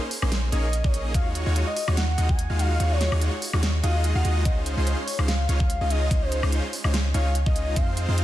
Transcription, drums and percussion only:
0.11 open hi-hat
0.22 high woodblock
0.32 snare, closed hi-hat
0.52 closed hi-hat
0.73 closed hi-hat
0.84 kick
0.94 closed hi-hat
1.14 kick, closed hi-hat
1.35 closed hi-hat
1.56 closed hi-hat
1.77 open hi-hat
1.88 high woodblock
1.97 snare, closed hi-hat
2.18 closed hi-hat
2.29 kick
2.39 closed hi-hat
2.59 closed hi-hat
2.80 closed hi-hat
3.01 snare, closed hi-hat
3.12 high woodblock
3.21 closed hi-hat
3.42 open hi-hat
3.53 high woodblock
3.63 snare, closed hi-hat
3.84 closed hi-hat
4.04 closed hi-hat
4.25 closed hi-hat
4.45 kick, closed hi-hat
4.66 closed hi-hat
4.87 closed hi-hat
5.08 open hi-hat
5.19 high woodblock
5.28 snare, closed hi-hat
5.49 closed hi-hat
5.60 kick
5.70 closed hi-hat
5.90 closed hi-hat
6.11 kick, closed hi-hat
6.32 closed hi-hat
6.43 high woodblock
6.52 closed hi-hat
6.73 open hi-hat
6.84 high woodblock
6.94 snare, closed hi-hat
7.14 closed hi-hat
7.35 closed hi-hat
7.46 kick
7.56 closed hi-hat
7.76 kick, closed hi-hat
7.97 closed hi-hat
8.18 closed hi-hat

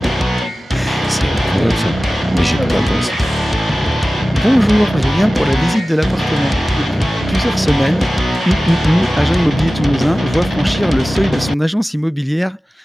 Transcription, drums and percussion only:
0.04 kick, snare, crash
0.21 kick
0.38 crash
0.71 kick, crash
1.04 crash
1.21 kick
1.37 kick, crash
1.71 kick, crash
2.04 kick, crash
2.37 kick, crash
2.70 kick, snare, crash
2.87 kick
3.03 crash
3.20 kick, crash
3.37 crash
3.53 kick
3.69 high tom
3.86 floor tom
4.03 kick, crash
4.36 kick, crash
4.69 kick, crash
5.03 kick, crash
5.36 kick, snare, crash
5.53 kick
5.70 crash
6.02 kick, crash
6.36 crash
6.52 kick
6.68 kick, crash
7.02 kick, crash
7.35 kick, crash
7.68 kick, crash
8.01 kick, snare, crash
8.18 kick
8.35 crash
8.51 kick
8.68 crash
8.85 kick
9.02 snare
9.18 floor tom
9.34 kick, china
9.59 kick
9.67 china
9.84 kick
10.01 snare, china
10.34 kick, china
10.42 kick
10.67 kick, china
10.91 kick
11.00 china
11.16 kick
11.32 snare, china

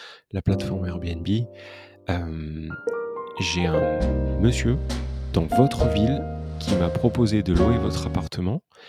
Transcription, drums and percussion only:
4.01 brush sweep, snare
4.89 snare, hi-hat pedal
5.78 brush sweep, snare
6.67 snare, hi-hat pedal
7.55 brush sweep, snare

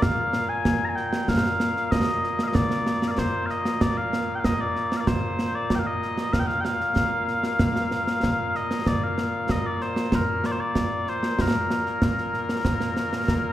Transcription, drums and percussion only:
0.02 concert bass drum, snare
0.33 snare
0.65 concert bass drum, snare
0.97 snare
1.13 snare
1.28 concert bass drum, snare
1.45 snare
1.60 snare
1.76 snare
1.92 concert bass drum, snare
2.24 snare
2.39 snare
2.55 concert bass drum, snare
2.71 snare
2.86 snare
3.02 snare
3.18 concert bass drum, snare
3.49 snare
3.65 snare
3.81 concert bass drum, snare
4.13 snare
4.44 concert bass drum, snare
4.76 snare
4.92 snare
5.07 concert bass drum, snare
5.39 snare
5.70 concert bass drum, snare
6.02 snare
6.18 snare
6.33 concert bass drum, snare
6.49 snare
6.65 snare
6.81 snare
6.96 concert bass drum, snare
7.28 snare
7.43 snare
7.59 concert bass drum, snare
7.76 snare
7.91 snare
8.07 snare
8.23 concert bass drum, snare
8.55 snare
8.71 snare
8.86 concert bass drum, snare
9.18 snare
9.49 concert bass drum, snare
9.81 snare
9.96 snare
10.12 concert bass drum, snare
10.44 snare
10.75 concert bass drum, snare
11.07 snare
11.23 snare
11.39 concert bass drum, snare
11.55 snare
11.70 snare
11.86 snare
12.02 concert bass drum, snare
12.18 snare
12.34 snare
12.49 snare
12.65 concert bass drum, snare
12.80 snare
12.97 snare
13.13 snare
13.28 concert bass drum, snare

